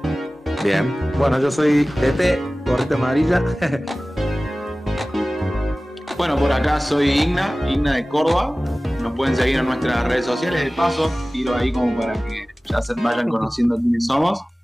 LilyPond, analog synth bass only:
\new Staff \with { instrumentName = "Analog synth bass" } { \clef bass \time 4/4 \key bes \minor \tempo 4 = 109 ees,16 r8 ees,16 ees16 ees16 r16 ees,16 ees,8 r4 a,,8 | bes,,16 r8 bes,,16 bes,16 bes,16 r16 bes,,16 bes,,8 r4 aes,,8~ | aes,,16 r8 aes,,16 aes,16 aes,16 r16 ges,16 aes,,8 r4 des,8~ | des,16 r8 des,16 des16 des16 r16 des,16 f,,8 r4 d,8 |
ees,16 r8 ees,16 ees16 ees16 r16 ees,16 f,8 r4. | r1 | }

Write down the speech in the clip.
Bien. Bueno, yo soy Tete, gorrita amarilla. Bueno, por acá soy Igna, Igna de Córdoba. Nos pueden seguir en nuestras redes sociales. De paso, tiro ahí como para que ya se vayan conociendo quiénes somos.